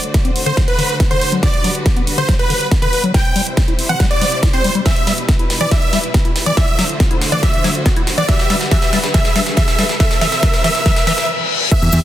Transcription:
Already playing: D3 A3 F#4 C5, riser
0.04 closed hi-hat
0.14 A3, kick, snare, closed hi-hat
0.25 C4, closed hi-hat
0.36 open hi-hat
0.46 D3 C5, closed hi-hat
0.57 F#3, kick, snare, closed hi-hat
0.68 B4, closed hi-hat
0.78 D3, open hi-hat
0.89 closed hi-hat
1.00 C4, kick, snare, closed hi-hat
1.11 D3 C5, closed hi-hat
1.21 open hi-hat
1.32 F#3, closed hi-hat
1.43 D3 G3 B4 D5, kick, snare, closed hi-hat
1.54 closed hi-hat
1.64 F#3, open hi-hat
1.75 closed hi-hat
1.86 G3, kick, snare, closed hi-hat
1.96 B3, closed hi-hat
2.07 open hi-hat
2.18 D3 C5, closed hi-hat
2.28 F#3, kick, snare, closed hi-hat
2.39 B4, closed hi-hat
2.50 D3, open hi-hat
2.61 closed hi-hat
2.71 B3, kick, snare, closed hi-hat
2.82 D3 B4, closed hi-hat
2.93 open hi-hat
3.03 F#3, closed hi-hat
3.14 C3 E3 G3 E4 C5 G5, kick, snare, closed hi-hat
3.25 closed hi-hat
3.36 G3, open hi-hat
3.47 closed hi-hat
3.57 C4, kick, snare, closed hi-hat
3.68 E4, closed hi-hat
3.79 open hi-hat
3.89 E3 F#5, closed hi-hat
4.00 G3, kick, snare, closed hi-hat
4.11 D5, closed hi-hat
4.21 G3, open hi-hat
4.32 closed hi-hat
4.43 E4, kick, snare, closed hi-hat
4.53 C4 C5, closed hi-hat
4.64 G3, open hi-hat
4.75 G3, closed hi-hat
4.85 B2 E3 E4 B4 E5, kick, snare, closed hi-hat
4.96 closed hi-hat
5.07 G3, snare, open hi-hat
5.18 closed hi-hat
5.28 B3, kick, snare, closed hi-hat
5.39 E4, closed hi-hat
5.50 snare, open hi-hat
5.61 E3 D5, closed hi-hat
5.71 E3 E5, kick, snare, closed hi-hat
5.82 closed hi-hat
5.93 G3, snare, open hi-hat
6.04 closed hi-hat
6.14 B3, kick, snare, closed hi-hat
6.25 E4, closed hi-hat
6.36 snare, open hi-hat
6.46 E3 D5, closed hi-hat
6.57 D3 E3 A3 F#4 C5 E5, kick, snare, closed hi-hat
6.68 closed hi-hat
6.79 F#3, snare, open hi-hat
6.89 closed hi-hat
7.00 B3, kick, snare, closed hi-hat
7.11 E4, closed hi-hat
7.21 snare, open hi-hat
7.32 E3 D5, closed hi-hat
7.43 E3 E5, kick, snare, closed hi-hat
7.54 closed hi-hat
7.64 F#3, snare, open hi-hat
7.75 closed hi-hat
7.86 B3, kick, snare, closed hi-hat
7.96 E4, closed hi-hat
8.07 snare, open hi-hat
8.18 E3 D5, closed hi-hat
8.28 D3 E3 G3 B4 E5, kick, snare, closed hi-hat
8.39 snare, closed hi-hat
8.50 G3, snare, open hi-hat
8.61 snare, closed hi-hat
8.71 E3 E5, kick, snare, closed hi-hat
8.82 snare, closed hi-hat
8.93 G3, snare, open hi-hat
9.04 snare, closed hi-hat
9.14 E3 E5, kick, snare, closed hi-hat
9.25 snare, closed hi-hat
9.36 G3, snare, open hi-hat
9.46 snare, closed hi-hat
9.57 E3 E5, kick, snare, closed hi-hat
9.68 snare, closed hi-hat
9.79 G3, snare, open hi-hat
9.89 snare, closed hi-hat
10.00 C3 E3 G3 E4 C5 E5, kick, snare, closed hi-hat
10.11 snare, closed hi-hat
10.21 E3 E5, snare, open hi-hat
10.32 snare, closed hi-hat
10.43 E3 E5, kick, snare, closed hi-hat
10.54 snare, closed hi-hat
10.64 E3 E5, snare, open hi-hat
10.75 snare, closed hi-hat
10.86 E3 E5, kick, snare, closed hi-hat, reverse cymbal
10.96 snare, closed hi-hat
11.07 E3 E5, snare, open hi-hat
11.18 snare, closed hi-hat
11.71 E3 G3 B3 G4 E5, kick, closed hi-hat, crash, impact, cabasa
11.82 E2, closed hi-hat, cabasa
11.93 E2, open hi-hat, cabasa

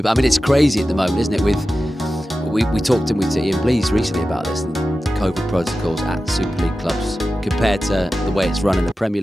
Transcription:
0.16 D#2 D#3 A#3 C#4 D#4 F#4, kick, closed hi-hat
0.47 D#2 C#4 D#4 F#4, closed hi-hat
0.77 D#2 C#4 D#4 F#4, closed hi-hat
1.08 D#2 C#4 D#4 G#4, closed hi-hat
1.38 D#2 C#4 D#4 F#4, kick, closed hi-hat
1.53 mid tom
1.69 D#2 C#4 D#4 F#4, kick, closed hi-hat
2.00 D#2 C#4 D#4 F#4, closed hi-hat
2.30 D#2 C#4 D#4 F#4, closed hi-hat
2.61 D#2 C#4 D#4 F#4, kick, closed hi-hat
2.92 D#2 C#4 D#4 F#4, closed hi-hat
3.22 D#2 C#4 D#4 F#4, closed hi-hat
3.52 D#2 C#4 D#4 F#4, closed hi-hat
3.83 D#2 C#4 D#4 F#4, kick, closed hi-hat
3.98 mid tom
4.14 D#2 C#4 D#4 F#4, closed hi-hat
4.45 D#2 C#4 D#4 F#4, closed hi-hat
4.75 D#2 C#4 D#4 F#4, closed hi-hat
5.06 G#1 G#3 B3 D#4 G#4, kick, closed hi-hat
5.36 G#1 B3 D#4 F4, closed hi-hat
5.67 G#1 B3 D#4 G#4, snare, closed hi-hat
5.97 G#1 B3 D#4 G#4, closed hi-hat
6.28 G#1 B3 D#4 F4, kick, closed hi-hat
6.43 mid tom
6.59 G#1 B3 D#4 G#4, kick, closed hi-hat
6.90 G#1 B3 D#4 F4, snare, closed hi-hat
7.20 G#1 B3 D#4 G#4, closed hi-hat
7.51 G#1 B3 D#4 G#4, kick, closed hi-hat
7.81 G#1 B3 D#4 G#4, closed hi-hat
8.12 G#1 B3 D#4 G#4, snare, closed hi-hat
8.42 G#1 B3 D#4 G#4, closed hi-hat
8.73 G#1 B3 D#4 G#4, kick, closed hi-hat
8.88 mid tom

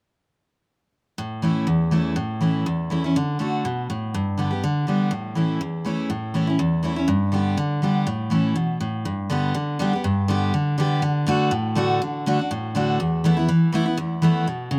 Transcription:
1.18 A2
1.42 E3 A3 C#4 E4
1.67 E2
1.91 E3 A3 C#4 E4
2.16 A2
2.41 E3 A3 C#4 E4
2.66 E2
2.90 E3 A3 C#4 E4
3.04 C#4 E4
3.16 D3
3.39 D3 A3 D4 F#4
3.65 B2
3.90 A2
4.14 G2
4.37 D3 G3 B3 G4
4.51 B3 G4
4.64 D3
4.87 D3 G3 B3 G4
5.11 A2
5.35 E3 A3 C#4 E4
5.61 E2
5.85 E3 A3 C#4 E4
6.10 A2
6.34 E3 A3 C#4 E4
6.47 C#4 E4
6.59 E2
6.83 E3 A3 C#4 E4
6.96 C#4 E4
7.08 G2
7.32 D3 G3 B3 G4
7.57 D3
7.82 D3 G3 B3 G4
8.07 A2
8.30 E3 A3 C#4 E4
8.56 B2
8.80 A2
9.05 G2
9.30 D3 G3 B3 G4
9.54 D3
9.79 D3 G3 B3 G4
9.93 B3 G4
10.04 G2
10.28 D3 G3 B3 G4
10.54 D3
10.78 D3 G3 B3 G4
11.02 D3
11.27 D3 A3 D4 F#4
11.51 A2
11.75 D3 A3 D4 F#4
12.02 D3
12.26 D3 A3 D4 F#4
12.39 D4 F#4
12.51 A2
12.75 D3 A3 D4 F#4
13.00 E2
13.24 E3 A3 B3 E4
13.37 B3 E4
13.48 E3
13.72 E3 A3 B3 E4
13.86 B3 E4
13.97 E2
14.22 E3 A3 B3 E4
14.47 B2
14.71 C#3

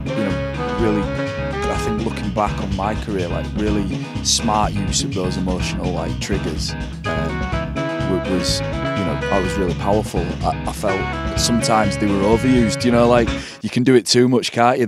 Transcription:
0.05 C#3 D#3 C#4, snare, closed hi-hat, claves, shekere
0.09 C#4
0.18 B3 D#4 G#4, closed hi-hat
0.30 C#2 C#3, closed hi-hat, shekere
0.53 B2 D#3 E3 B3 D#4 G#4, open hi-hat, claves, shekere
0.58 B3
0.67 snare
0.78 G#1 E3, kick, closed hi-hat, shekere
0.90 D#3 B3 D#4 G#4, claves
1.02 C#2 C#3 C#4, kick, closed hi-hat, shekere
1.14 C#3 E3, snare, closed hi-hat
1.19 C#4
1.26 snare, closed hi-hat, claves, shekere
1.37 C#2 D#3 B3 D#4 G#4
1.50 G#3 G#4, closed hi-hat, shekere
1.63 F#3, kick, snare, closed hi-hat
1.74 E3 B3 D#4 G#4, kick, closed hi-hat, claves, shekere
1.87 kick
1.97 C#2, snare, closed hi-hat, claves, shekere
2.11 B3 D#4 G#4, snare
2.22 B1 C#3, closed hi-hat, shekere
2.36 snare
2.46 C#2 D#3 E3 B3 D#4 G#4, kick, snare, open hi-hat, claves, shekere
2.59 snare, closed hi-hat
2.71 muted clean electric guitar stroke, kick, closed hi-hat, shekere
2.82 D#3 B3 D#4 G#4, claves
2.95 kick, snare, closed hi-hat, shekere
3.08 E3, snare, closed hi-hat
3.19 snare, closed hi-hat, claves, shekere
3.30 C#2 D#3 B3 D#4 G#4
3.44 closed hi-hat, shekere
3.56 F#3, kick, snare
3.66 C#2 E3 B3 D#4 G#4, kick, closed hi-hat, claves, shekere
3.80 kick
3.90 C#3 D#3, snare, closed hi-hat, claves, shekere
4.03 B3 D#4 G#4, closed hi-hat
4.15 C#2 C#3, snare, closed hi-hat, shekere
4.39 D#3 E3 B3 D#4 G#4, snare, open hi-hat, claves, shekere
4.52 snare
4.63 G#1 E3, kick, closed hi-hat, shekere
4.76 D#3 B3 D#4 G#4, claves
4.87 C#2, kick, snare, closed hi-hat, shekere
4.99 C#3 E3, snare, closed hi-hat
5.12 closed hi-hat, claves, shekere
5.24 C#2 D#3 B3 D#4 G#4
5.36 closed hi-hat, shekere
5.48 F#3, kick, snare, closed hi-hat
5.60 E3 B3 D#4 G#4, kick, closed hi-hat, claves, shekere
5.72 kick
5.84 C#2 D#3, snare, closed hi-hat, claves, shekere
5.96 B3 D#4, muted clean electric guitar stroke, snare
6.07 B1 C#3, closed hi-hat, shekere
6.21 snare
6.32 C#2 D#3 E3 B3 D#4 G#4, kick, snare, open hi-hat, claves, shekere
6.45 snare, closed hi-hat
6.56 E3, kick, closed hi-hat, shekere
6.68 D#3 B3 D#4 G#4, claves
6.80 kick, snare, closed hi-hat, shekere
6.92 E3, closed hi-hat
7.04 G#3 G#4, closed hi-hat, claves, shekere
7.16 C#2 D#3 B3 D#4 G#4
7.28 F#3 F#4, closed hi-hat, shekere
7.41 F#3, kick, snare
7.52 C#2 E3 B3 D#4 E4, muted clean electric guitar stroke, kick, closed hi-hat, claves, shekere
7.65 kick
7.75 C#3 D#3 E3 E4, snare, closed hi-hat, claves, shekere
7.89 B3 D#4 G#4, snare, closed hi-hat
7.99 C#2 C#3, closed hi-hat, shekere
8.24 C#3 E3 B3 C#4 D#4 G#4, open hi-hat, claves, shekere
8.38 snare
8.47 G#1 E3, kick, closed hi-hat, shekere
8.60 D#3 B3 D#4 G#4, snare, claves
8.72 C#2 E3 E4, kick, closed hi-hat, shekere
8.83 C#3 E3 E4, closed hi-hat
8.96 closed hi-hat, claves, shekere
9.07 C#2 D#3 B3 D#4 G#4
9.21 B3 B4, closed hi-hat, shekere
9.32 F#3, kick, snare, closed hi-hat
9.43 E3 B3 D#4 G#4, kick, closed hi-hat, claves, shekere
9.57 kick
9.67 C#2 D#3, snare, closed hi-hat, claves, shekere
9.80 B3 D#4 G#4
9.91 B1 C#3, snare, closed hi-hat, shekere
10.06 snare
10.16 C#2 D#3 E3 B3 D#4 G#4, kick, open hi-hat, claves, shekere
10.29 snare, closed hi-hat
10.40 E3, kick, closed hi-hat, shekere
10.52 D#3 B3 D#4 G#4, claves
10.65 kick, snare, closed hi-hat, shekere
10.77 E3, snare, closed hi-hat
10.87 F#3 F#4, closed hi-hat, claves, shekere
11.00 C#2 B3 D#4 G#4, muted clean electric guitar stroke
11.11 E3 E4, closed hi-hat, shekere
11.25 F#3, kick, snare
11.36 C#2 E3 B3 D#4 G#4, kick, closed hi-hat, claves, shekere
11.49 kick
11.59 C#3 D#3 C#4, snare, closed hi-hat, claves, shekere
11.72 B3 D#4 G#4, closed hi-hat
11.83 C#2 C#3, snare, closed hi-hat, shekere
12.07 C#3 D#3 E3 B3 C#4 D#4 G#4, open hi-hat, claves, shekere
12.21 snare
12.32 G#1 E3, kick, closed hi-hat, shekere
12.44 D#3 D#4 G#4, muted clean electric guitar stroke, snare, claves
12.56 C#2, kick, closed hi-hat, shekere
12.67 C#3 E3, closed hi-hat
12.80 closed hi-hat, claves, shekere
12.91 C#2 D#3 B3 D#4 G#4
13.04 closed hi-hat, shekere
13.16 F#3, kick, snare, closed hi-hat
13.26 C#2 B2 C#3 E3 B3 C#4 E4, kick, snare, claves, shekere

